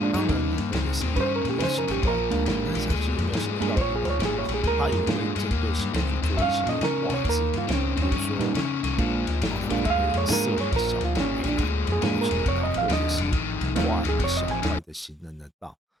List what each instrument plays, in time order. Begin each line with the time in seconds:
Already playing: fingered electric bass G#2, overdriven electric guitar A#2 G#3, reed electric piano G#3 A#3 F4
0.03 reed electric piano D4
0.13 fingered electric bass G2, overdriven electric guitar A#2 G#3, reed electric piano D#4, snare, ride
0.28 fingered electric bass D#2, overdriven electric guitar D#3 A#3, reed electric piano G3 A#3 C#4 D#4, kick, snare, ride
0.58 fingered electric bass G2, snare, ride
0.72 fingered electric bass C#2, overdriven electric guitar D#3 C4, snare, ride
1.01 fingered electric bass D#2, overdriven electric guitar D#3 C4, snare, ride
1.15 fingered electric bass G2, overdriven electric guitar D#3 C#4, reed electric piano B4, kick, snare, ride
1.21 reed electric piano C5
1.36 reed electric piano A#4
1.45 fingered electric bass A#2, snare, ride
1.49 reed electric piano G4
1.58 fingered electric bass C#3, overdriven electric guitar D#3 C#4, reed electric piano B4, snare, ride
1.64 reed electric piano C5
1.78 reed electric piano A#4
1.87 fingered electric bass G#1, overdriven electric guitar D#3 C#4, reed electric piano G4, snare, ride
2.02 fingered electric bass A#1, overdriven electric guitar A#2 F3, kick, snare, ride
2.07 reed electric piano A#4
2.30 fingered electric bass D2, reed electric piano G#3 A#3 D4 F4, snare, ride
2.45 fingered electric bass G#1, overdriven electric guitar A#2 G3, snare, ride
2.74 fingered electric bass A#1, overdriven electric guitar A#2 G3, snare, ride
2.89 fingered electric bass D2, overdriven electric guitar A#2 G#3, kick, snare, ride
3.18 fingered electric bass F2, snare, ride
3.32 fingered electric bass G#2, overdriven electric guitar A#2 G#3, snare, ride
3.60 fingered electric bass G2, overdriven electric guitar A#2 G#3, reed electric piano G#3 A#3 D4 G#4, snare, ride
3.76 fingered electric bass A#1, overdriven electric guitar A#2 F3, reed electric piano C5, kick, snare, ride
3.81 reed electric piano C#5
3.96 reed electric piano G#4
4.04 fingered electric bass D2, reed electric piano C5, snare, ride
4.10 reed electric piano C#5
4.19 fingered electric bass G#1, overdriven electric guitar A#2 G3, snare, ride
4.25 reed electric piano G#4
4.39 reed electric piano C#5
4.48 fingered electric bass A#1, overdriven electric guitar A#2 G3, snare, ride
4.54 reed electric piano G#4
4.63 fingered electric bass D2, overdriven electric guitar A#2 G#3, kick, snare, ride
4.67 reed electric piano A#4
4.91 fingered electric bass F2, snare, ride
5.06 fingered electric bass G#2, overdriven electric guitar A#2 G#3, reed electric piano G#3 A#3 D4 F4, snare, ride
5.35 fingered electric bass G2, overdriven electric guitar A#2 G#3, snare, ride
5.51 fingered electric bass D#2, overdriven electric guitar D#3 A#3, kick, snare, ride
5.78 fingered electric bass G2, snare, ride
5.93 fingered electric bass C#2, overdriven electric guitar D#3 C4, snare, ride
6.22 fingered electric bass D#2, overdriven electric guitar D#3 C4, snare, ride
6.37 fingered electric bass G2, overdriven electric guitar D#3 C#4, reed electric piano E5, kick, snare, ride
6.42 reed electric piano F5
6.66 fingered electric bass A#2, reed electric piano D#5, snare, ride
6.81 fingered electric bass C#3, overdriven electric guitar D#3 C#4, reed electric piano A#4, snare, ride
7.09 fingered electric bass C3, overdriven electric guitar D#3 C#4, snare, ride
7.14 reed electric piano C#5
7.24 fingered electric bass D#2, overdriven electric guitar D#3 A#3, kick, snare, ride
7.29 reed electric piano A#4
7.53 fingered electric bass G2, snare, ride
7.58 reed electric piano F4
7.67 fingered electric bass C#2, overdriven electric guitar D#3 C4, snare, ride
7.73 reed electric piano C#4
7.96 fingered electric bass D#2, overdriven electric guitar D#3 C4, snare, ride
8.02 reed electric piano C#4
8.10 fingered electric bass G2, overdriven electric guitar D#3 C#4, kick, snare, ride
8.39 fingered electric bass A#2, reed electric piano G3 A#3 C#4 D#4, snare, ride
8.54 fingered electric bass C#3, overdriven electric guitar D#3 C#4, snare, ride
8.83 fingered electric bass C2, overdriven electric guitar D#3 C#4, snare, ride
8.97 fingered electric bass A#1, overdriven electric guitar A#2 F3, reed electric piano G#3 A#3 D4 F4, kick, snare, ride
9.27 fingered electric bass D2, snare, ride
9.41 fingered electric bass G#1, overdriven electric guitar A#2 G3, snare, ride
9.69 fingered electric bass A#1, overdriven electric guitar A#2 G3, reed electric piano G#3 A#3 D4 F4, snare, ride
9.84 fingered electric bass D2, overdriven electric guitar A#2 G#3, reed electric piano E5, kick, snare, ride
9.90 reed electric piano F5
10.13 fingered electric bass F2, snare, ride
10.18 reed electric piano C#5
10.28 fingered electric bass G#2, overdriven electric guitar A#2 G#3, reed electric piano G#3 A#3 D4 F4, snare, ride
10.33 reed electric piano A#4
10.56 fingered electric bass G2, overdriven electric guitar A#2 G#3, snare, ride
10.61 reed electric piano C#5
10.71 fingered electric bass A#1, overdriven electric guitar A#2 F3, kick, snare, ride
10.76 reed electric piano A#4
11.00 fingered electric bass D2, snare, ride
11.05 reed electric piano F4
11.15 fingered electric bass G#1, overdriven electric guitar A#2 G3, snare, ride
11.20 reed electric piano C#4
11.43 fingered electric bass A#1, overdriven electric guitar A#2 G3, reed electric piano C#4, snare, ride
11.48 reed electric piano D4
11.57 fingered electric bass D2, overdriven electric guitar A#2 G#3, kick, snare, ride
11.87 fingered electric bass F2, snare, ride
11.92 reed electric piano G#4
12.01 fingered electric bass G#2, overdriven electric guitar A#2 G#3, reed electric piano G#3 A#3 D4 F4, snare, ride
12.21 reed electric piano A#4
12.29 fingered electric bass E1, overdriven electric guitar A#2 G#3, snare, ride
12.45 fingered electric bass F1, overdriven electric guitar F2 C3, reed electric piano C#5, kick, snare, ride
12.63 reed electric piano D#5
12.74 fingered electric bass A1, reed electric piano F5, snare, ride
12.88 fingered electric bass D#2, overdriven electric guitar F2 D3, snare, ride
12.93 reed electric piano D#5
13.17 fingered electric bass F1, overdriven electric guitar F2 D3, snare, ride
13.32 fingered electric bass A1, overdriven electric guitar F2 D#3, kick, snare, ride
13.61 fingered electric bass C2, snare, ride
13.75 fingered electric bass D#2, overdriven electric guitar F2 D#3, reed electric piano A3 C4 D#4 F4, snare, ride
14.03 fingered electric bass D2, overdriven electric guitar F2 D#3, snare, ride
14.09 reed electric piano G#4
14.19 fingered electric bass F1, overdriven electric guitar F2 C3, kick, snare, ride
14.24 reed electric piano C#5
14.37 reed electric piano D#5
14.48 fingered electric bass A1, reed electric piano G#5, snare, ride
14.62 fingered electric bass D#2, overdriven electric guitar F2 D3, snare, ride